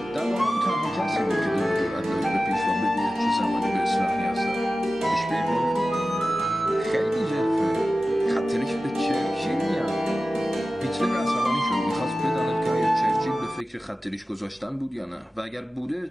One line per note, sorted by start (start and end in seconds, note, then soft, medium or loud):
0.00 1.29 D3 medium
0.00 0.35 F3 medium
0.00 0.85 G3 medium
0.00 0.20 A#3 medium
0.00 0.63 A#3 medium
0.00 0.83 F4 medium
0.18 0.82 A#3 medium
0.18 0.88 D4 medium
0.36 0.66 C3 medium
0.36 0.83 F3 medium
0.36 0.71 D6 loud
0.64 0.84 A#2 medium
0.64 0.88 A#3 medium
0.69 0.87 C6 medium
0.83 1.28 A2 medium
0.83 1.11 E3 medium
0.83 1.01 A5 medium
1.00 1.18 G5 medium
1.12 1.29 E3 medium
1.12 1.28 A3 medium
1.17 1.32 A4 medium
1.29 2.21 A2 medium
1.29 1.76 E3 medium
1.29 1.74 E3 medium
1.29 1.58 A3 medium
1.29 2.05 C#4 medium
1.29 2.21 E4 medium
1.29 1.48 G#4 medium
1.46 1.62 G4 loud
1.58 2.21 A3 medium
1.58 2.28 C#4 medium
1.58 1.84 A4 loud
1.76 2.27 E3 medium
1.76 2.20 E3 medium
2.04 2.22 A3 medium
2.04 2.21 C#4 medium
2.22 3.59 G2 medium
2.22 2.51 A#3 medium
2.22 2.49 G5 medium
2.51 2.96 D3 medium
2.51 3.14 A#3 medium
2.51 2.99 A5 loud
2.68 3.15 A#3 medium
2.68 3.66 D4 medium
2.97 3.61 D3 medium
2.97 3.42 G4 medium
2.97 3.13 A#5 medium
3.14 3.61 A#3 medium
3.14 3.60 A#3 medium
3.14 3.44 A#5 loud
3.42 3.60 D4 medium
3.42 3.66 G4 medium
3.42 3.60 A5 medium
3.62 4.97 G2 medium
3.62 3.89 G3 medium
3.62 3.88 A#3 medium
3.62 4.08 A#3 medium
3.62 4.82 G4 medium
3.62 4.31 G5 medium
3.89 4.36 G3 medium
3.89 4.53 A#3 medium
4.08 4.54 A#3 medium
4.08 5.05 D#4 medium
4.36 4.98 G3 medium
4.36 4.82 G4 medium
4.36 4.78 G5 medium
4.54 5.05 A#3 medium
4.54 4.98 A#3 medium
4.83 5.05 G4 medium
4.83 4.98 G4 medium
5.00 5.92 G#2 medium
5.00 6.38 E3 medium
5.00 5.27 B5 medium
5.29 5.74 G#3 medium
5.29 5.92 B3 medium
5.29 5.45 G#5 medium
5.47 6.36 B3 medium
5.47 6.44 E4 medium
5.47 5.72 A#5 medium
5.74 6.36 G#3 medium
5.74 6.20 G#4 medium
5.74 5.91 B5 medium
5.92 6.20 F#2 medium
5.92 6.44 B3 medium
5.92 6.17 D#6 loud
6.20 6.38 G#2 medium
6.20 6.44 G#4 medium
6.20 6.80 E6 medium
6.38 6.66 A2 medium
6.38 6.83 E3 medium
6.66 6.84 D3 medium
6.66 6.90 A3 medium
6.66 6.84 G4 medium
6.83 7.77 A2 medium
6.83 7.82 E3 medium
6.83 7.29 A4 medium
7.12 7.58 E3 medium
7.12 7.56 A4 medium
7.29 7.74 A3 medium
7.29 7.75 A3 medium
7.29 7.77 E4 medium
7.58 7.75 E3 medium
7.58 7.81 A4 medium
7.74 9.14 G2 medium
7.74 8.02 A#3 medium
7.74 8.68 G4 loud
8.02 8.67 A#3 medium
8.07 8.51 D3 medium
8.20 9.19 D4 medium
8.25 8.70 A#3 medium
8.48 8.95 G4 medium
8.53 9.15 D3 medium
8.67 9.42 A#3 medium
8.67 9.45 A#3 medium
8.95 9.13 D4 medium
8.95 9.88 G4 medium
9.14 10.51 G2 medium
9.14 10.52 E3 medium
9.42 9.88 E3 medium
9.42 10.05 A#3 medium
9.60 10.05 G3 medium
9.60 10.58 E4 medium
9.88 10.51 E3 medium
9.88 10.34 G4 medium
10.06 10.99 G3 medium
10.06 10.52 A#3 medium
10.35 10.53 A3 medium
10.35 10.58 G4 medium
10.53 11.89 G2 medium
10.53 10.80 A#3 medium
10.81 11.25 D3 medium
10.81 11.44 A#3 medium
11.00 11.44 A#3 medium
11.00 11.97 D4 medium
11.00 11.47 D6 loud
11.26 11.91 D3 medium
11.26 11.71 G4 medium
11.45 11.96 A#3 medium
11.45 11.89 A#3 medium
11.45 11.74 C6 loud
11.72 11.89 D4 medium
11.72 11.96 G4 medium
11.72 11.89 A#5 medium
11.90 12.82 A2 medium
11.90 13.29 E3 medium
11.90 12.60 A5 medium
12.19 12.65 E3 medium
12.19 12.81 A3 medium
12.38 13.27 A3 medium
12.38 13.35 C#4 medium
12.65 13.27 E3 medium
12.65 13.08 A4 medium
12.81 13.11 A#2 medium
12.81 13.34 A3 medium
12.81 13.16 A5 loud
13.09 13.29 C#3 medium
13.09 13.34 A4 medium
13.28 13.60 D2 medium
13.28 13.60 D6 medium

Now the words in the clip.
در واقع او تنها کسی بود که دل و جرأت داشت به پیشوا بگوید چه زمانی به اصلاح نیاز دارد. اشپیر گفت خیلی جلفه. خطریش به چرچیل میاد. هیتلر عصبانی شد. می‌خواست بداند که آیا چرچیل به فکر خطریش گذاشتن بود یا نه؟ و اگر بوده